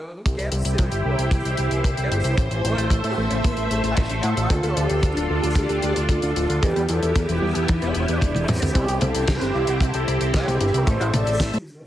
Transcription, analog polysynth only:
4.50 4.71 F4 loud
4.77 5.08 G4 medium
5.17 5.48 F4 medium
5.56 5.99 G4 medium
6.10 6.31 F4 medium
6.36 6.57 F4 medium
6.63 6.84 G4 loud
6.89 7.21 A4 medium
7.29 7.61 G4 medium
7.69 8.11 E4 medium
8.22 8.43 D4 medium
8.49 8.70 C4 medium
8.75 8.96 G4 loud
9.01 9.33 A4 medium
9.41 9.73 G4 medium
9.81 10.24 A4 loud
10.34 10.55 G4 medium
10.61 10.82 G4 medium
10.88 11.09 C5 loud
11.14 11.46 D5 medium
11.54 11.59 C5 medium

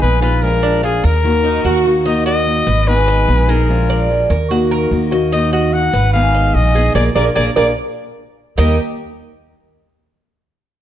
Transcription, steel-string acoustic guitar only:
0.01 0.21 G#3 soft
0.01 0.21 B3 medium
0.01 0.21 D#4 medium
0.01 0.20 G#4 medium
0.21 0.42 G#3 medium
0.21 0.42 B3 medium
0.21 0.42 D#4 medium
0.21 0.41 G#4 medium
0.42 0.81 F3 medium
0.42 0.82 G#3 medium
0.42 0.83 D4 medium
0.42 0.83 F4 medium
0.83 1.02 F3 soft
0.83 1.02 G#3 medium
0.83 1.03 D4 medium
0.83 1.03 F4 medium
1.03 muted steel-string acoustic guitar stroke medium
1.24 1.63 D#3 medium
1.24 1.64 A#3 medium
1.24 1.64 D#4 medium
1.24 1.65 F#4 medium
1.64 1.84 D#3 medium
1.64 1.85 A#3 medium
1.64 1.84 D#4 medium
1.64 1.84 F#4 medium
1.85 2.05 A#3 medium
1.85 2.05 D#4 medium
1.85 2.05 F#4 medium
2.05 2.44 D#3 medium
2.05 2.45 A#3 medium
2.05 2.46 D#4 medium
2.05 2.46 F#4 medium
2.46 2.65 D#3 medium
2.46 2.66 A#3 medium
2.46 2.66 D#4 medium
2.46 2.66 F#4 medium
2.67 muted steel-string acoustic guitar stroke medium
2.87 3.27 D#3 medium
2.87 3.27 G#3 medium
2.87 3.28 B3 medium
2.87 3.28 D#4 medium
2.87 3.28 G#4 medium
3.28 3.48 G#3 medium
3.28 3.48 B3 medium
3.28 3.48 D#4 medium
3.28 3.47 G#4 medium
3.48 3.68 G#3 medium
3.48 3.69 B3 medium
3.48 3.68 D#4 medium
3.48 3.68 G#4 medium
3.69 4.08 F3 medium
3.69 4.09 G#3 medium
3.69 4.09 D4 medium
3.69 4.10 F4 medium
4.10 4.29 F3 medium
4.10 4.29 G#3 medium
4.10 4.30 D4 soft
4.10 4.30 F4 medium
4.30 muted steel-string acoustic guitar stroke medium
4.50 4.90 D#3 medium
4.50 4.91 A#3 medium
4.50 4.91 D#4 medium
4.50 4.91 F#4 loud
4.91 5.11 D#3 medium
4.91 5.11 A#3 medium
4.91 5.11 D#4 medium
4.91 5.10 F#4 medium
5.11 5.32 A#3 medium
5.11 5.32 D#4 medium
5.11 5.31 F#4 medium
5.32 5.71 D#3 medium
5.32 5.72 A#3 medium
5.32 5.73 D#4 medium
5.32 5.73 F#4 medium
5.73 5.92 D#3 medium
5.73 5.93 A#3 medium
5.73 5.93 D#4 medium
5.73 5.93 F#4 medium
5.94 muted steel-string acoustic guitar stroke medium
6.13 6.54 D#3 medium
6.13 6.53 G#3 medium
6.13 6.54 B3 medium
6.13 6.54 D#4 medium
6.13 6.54 G#4 medium
6.54 6.74 G#3 medium
6.54 6.74 B3 medium
6.54 6.74 D#4 medium
6.54 6.74 G#4 medium
6.75 6.95 G#3 medium
6.75 6.95 B3 medium
6.75 6.95 D#4 medium
6.75 6.94 G#4 medium
6.95 7.09 A#3 loud
6.95 7.08 D4 medium
6.95 7.08 F4 medium
7.16 7.29 A#3 medium
7.16 7.29 D4 medium
7.16 7.29 F4 medium
7.36 7.49 A#3 medium
7.36 7.49 D4 medium
7.36 7.49 F4 medium
7.56 7.70 A#3 medium
7.56 7.70 D4 loud
7.56 7.70 F4 medium
8.58 8.74 D#3 medium
8.58 8.75 G3 medium
8.58 8.75 A#3 medium
8.58 8.75 D#4 medium
8.58 8.75 G4 medium

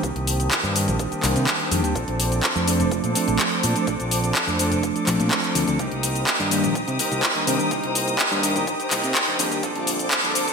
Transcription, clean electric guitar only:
0.03 0.50 D#3 medium
0.03 0.51 A#3 medium
0.03 0.52 C4 medium
0.03 0.51 G4 loud
0.51 0.74 D#3 medium
0.51 0.75 A#3 medium
0.51 0.75 C4 medium
0.51 0.76 G4 medium
0.75 0.88 D#3 medium
0.75 0.88 A#3 medium
0.75 0.87 C4 medium
0.75 0.86 G4 medium
0.87 1.12 A#3 soft
0.87 1.11 C4 medium
0.87 1.10 G4 medium
1.11 1.23 A#3 soft
1.11 1.23 C4 medium
1.11 1.23 G4 medium
1.23 1.46 D#3 medium
1.23 1.47 A#3 medium
1.23 1.47 C4 medium
1.23 1.47 G4 medium
1.47 1.70 D#3 medium
1.47 1.70 A#3 medium
1.47 1.71 G4 medium
1.71 1.84 D#3 medium
1.71 1.84 A#3 medium
1.71 1.83 C4 medium
1.71 1.82 G4 medium
1.83 1.95 A#3 soft
1.83 1.94 C4 medium
1.83 1.95 G4 medium
1.95 2.42 F3 medium
1.95 2.43 C4 medium
1.95 2.43 D4 medium
1.95 2.43 A4 medium
2.43 2.66 F3 medium
2.43 2.67 C4 medium
2.43 2.67 D4 loud
2.43 2.68 A4 medium
2.67 2.80 F3 medium
2.67 2.80 C4 medium
2.67 2.79 D4 medium
2.67 2.78 A4 medium
2.80 3.04 C4 medium
2.80 3.03 D4 medium
2.80 3.02 A4 medium
3.03 3.15 C4 medium
3.03 3.15 D4 medium
3.03 3.15 A4 medium
3.15 3.38 F3 medium
3.15 3.39 C4 medium
3.15 3.39 D4 medium
3.15 3.39 A4 medium
3.39 3.62 F3 medium
3.39 3.63 C4 medium
3.39 3.63 D4 medium
3.63 3.76 F3 medium
3.63 3.76 C4 medium
3.63 3.75 D4 medium
3.63 3.74 A4 medium
3.75 3.86 C4 medium
3.75 3.87 D4 medium
3.75 3.87 A4 medium
3.87 4.34 F3 medium
3.87 4.35 C4 medium
3.87 4.35 D4 loud
3.87 4.35 A4 loud
4.35 4.58 F3 medium
4.35 4.58 C4 medium
4.35 4.59 D4 medium
4.35 4.60 A4 medium
4.59 4.72 F3 medium
4.59 4.72 C4 medium
4.59 4.71 D4 medium
4.59 4.70 A4 medium
4.72 4.96 C4 soft
4.72 4.95 D4 medium
4.72 4.94 A4 medium
4.95 5.06 C4 medium
4.95 5.07 D4 medium
4.95 5.07 A4 medium
5.07 5.30 F3 medium
5.07 5.30 C4 medium
5.07 5.31 D4 medium
5.07 5.31 A4 medium
5.31 5.54 F3 medium
5.31 5.55 C4 medium
5.31 5.55 D4 medium
5.31 5.56 A4 medium
5.55 5.68 F3 medium
5.55 5.68 C4 medium
5.55 5.67 D4 medium
5.55 5.66 A4 medium
5.67 5.79 C4 medium
5.67 5.80 D4 medium
5.67 5.79 A4 medium
5.79 6.27 A#3 medium
5.79 6.27 D#4 loud
5.79 6.27 G4 loud
6.27 6.50 A#3 medium
6.27 6.51 D#4 medium
6.27 6.52 G4 loud
6.51 6.64 A#3 medium
6.51 6.64 D#4 medium
6.51 6.62 G4 medium
6.64 6.88 D#4 medium
6.64 6.86 G4 medium
6.88 6.99 D#4 soft
6.88 6.99 G4 medium
6.99 7.22 A#3 medium
6.99 7.23 D#4 medium
6.99 7.24 G4 medium
7.23 7.46 A#3 medium
7.23 7.47 D#4 medium
7.23 7.48 G4 medium
7.47 7.60 A#3 medium
7.47 7.60 D#4 medium
7.47 7.58 G4 medium
7.59 7.71 D#4 medium
7.59 7.71 G4 medium
7.71 8.19 A#3 loud
7.71 8.19 D#4 loud
7.71 8.19 G4 loud
8.19 8.42 A#3 medium
8.19 8.43 D#4 medium
8.19 8.44 G4 medium
8.43 8.56 A#3 medium
8.43 8.56 D#4 medium
8.43 8.54 G4 medium
8.55 8.80 D#4 medium
8.55 8.78 G4 medium
8.79 8.91 D#4 soft
8.79 8.91 G4 medium
8.91 9.14 A#3 medium
8.91 9.15 D#4 medium
8.91 9.15 G4 medium
9.15 9.38 A#3 medium
9.15 9.39 D#4 medium
9.15 9.40 G4 loud
9.39 9.52 A#3 medium
9.39 9.52 D#4 medium
9.39 9.50 G4 medium
9.51 9.64 D#4 medium
9.51 9.63 G4 medium
9.63 10.10 F3 medium
9.63 10.11 C4 medium
9.63 10.11 D4 loud
9.63 10.11 A4 loud
10.11 10.34 F3 medium
10.11 10.35 C4 medium
10.11 10.36 D4 medium
10.11 10.36 A4 loud
10.35 10.48 F3 medium
10.35 10.48 C4 medium
10.35 10.48 D4 medium
10.35 10.47 A4 medium
10.48 10.53 D4 medium
10.48 10.53 A4 medium

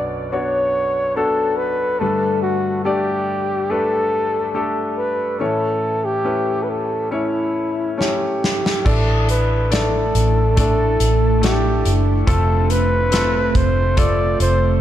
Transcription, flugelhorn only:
0.32 1.18 C#5 medium
1.16 1.58 A4 medium
1.57 2.01 B4 medium
1.99 2.42 A4 medium
2.42 2.82 F#4 medium
2.85 3.72 G4 medium
3.71 4.71 A4 medium
4.98 5.41 B4 medium
5.40 6.06 A4 medium
6.05 6.65 G4 medium
6.63 6.71 B4 soft
6.70 7.12 A4 medium
7.12 7.95 E4 medium
8.01 8.83 G4 medium
8.87 9.26 A4 medium
9.30 9.74 B4 medium
9.73 10.58 A4 medium
10.59 11.39 A4 medium
11.44 11.97 G4 medium
12.29 12.72 A4 medium
12.71 13.58 B4 medium
13.57 14.00 C5 medium
13.99 14.40 D5 medium
14.42 14.80 C5 medium

